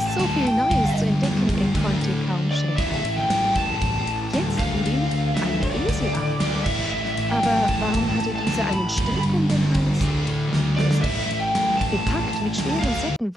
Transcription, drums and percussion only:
0.19 snare, ride
0.47 ride
0.71 kick, ride
0.98 ride
1.23 snare, ride
1.49 kick, ride
1.75 kick, ride
2.01 ride
2.78 kick, ride
2.92 snare
3.05 ride
3.30 snare, ride
3.55 kick, ride
3.81 kick, ride
4.07 ride
4.33 snare, ride
4.59 kick, ride
4.86 ride
5.11 ride
5.37 snare, ride
5.63 kick, ride
5.89 kick, ride
6.15 ride
6.40 snare, ride
6.66 kick, crash
7.05 snare
7.17 ride
7.43 snare, ride
7.68 kick, ride
7.94 kick, ride
8.20 ride
8.47 snare, ride
8.73 ride
8.97 kick, ride
9.11 snare
9.23 ride
9.50 snare, ride
9.75 kick, ride
10.01 kick, ride
10.27 ride
10.53 snare
10.79 snare
10.91 snare
11.04 kick, crash
11.17 snare
11.31 ride
11.55 snare, ride
11.81 kick, ride
12.07 kick, ride
12.33 ride
12.58 snare, ride
12.84 kick, crash

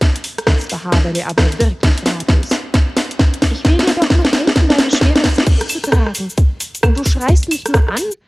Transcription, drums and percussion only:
0.01 kick, snare, closed hi-hat
0.16 closed hi-hat
0.24 open hi-hat
0.38 cross-stick, closed hi-hat
0.47 kick, cross-stick, snare
0.61 closed hi-hat
0.69 open hi-hat
0.92 kick, cross-stick, snare, closed hi-hat
1.15 open hi-hat
1.29 closed hi-hat
1.38 kick, cross-stick, snare
1.52 closed hi-hat
1.60 kick, open hi-hat
1.83 kick, snare, closed hi-hat
1.98 closed hi-hat
2.06 snare, open hi-hat
2.20 closed hi-hat
2.28 kick, snare
2.43 closed hi-hat
2.51 snare, open hi-hat
2.74 kick, snare, closed hi-hat
2.97 snare, open hi-hat
3.11 closed hi-hat
3.19 kick, snare
3.34 closed hi-hat
3.42 kick, snare, open hi-hat
3.65 kick, snare, closed hi-hat
3.79 snare, closed hi-hat
3.87 snare, open hi-hat
4.02 snare, closed hi-hat
4.10 kick, snare
4.25 snare, closed hi-hat
4.33 snare, open hi-hat
4.47 snare
4.56 kick, snare, closed hi-hat
4.70 snare
4.78 snare, open hi-hat
4.93 snare, closed hi-hat
5.01 kick, snare
5.16 snare, closed hi-hat
5.24 kick, snare, open hi-hat
5.38 snare
5.47 kick, closed hi-hat, crash, cabasa
5.61 cross-stick, closed hi-hat
5.69 open hi-hat, cabasa, claves
5.84 cross-stick, closed hi-hat, cabasa
5.92 kick, cross-stick, cabasa
6.06 cross-stick
6.15 open hi-hat, cabasa
6.29 cabasa
6.38 kick, closed hi-hat, cabasa
6.60 open hi-hat, cabasa
6.75 closed hi-hat, cabasa
6.83 kick, cross-stick, cabasa, claves
6.97 closed hi-hat
7.06 kick, open hi-hat, cabasa
7.21 cabasa
7.28 kick, closed hi-hat, cabasa
7.43 closed hi-hat
7.51 open hi-hat, cabasa, claves
7.66 cross-stick, closed hi-hat, cabasa
7.74 kick, cross-stick, cabasa
7.88 cross-stick
7.97 open hi-hat, cabasa
8.11 cabasa

